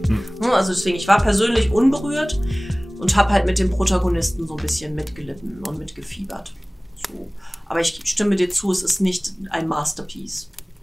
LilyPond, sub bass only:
\new Staff \with { instrumentName = "Sub bass" } { \clef bass \time 4/4 \key bes \major \tempo 4 = 79 r4. g,,8 c,8 r8 g,,8 r8 | bes,,4. f,,8 d,8 bes,,8 r4 | r4. f,,8 bes,,2 | }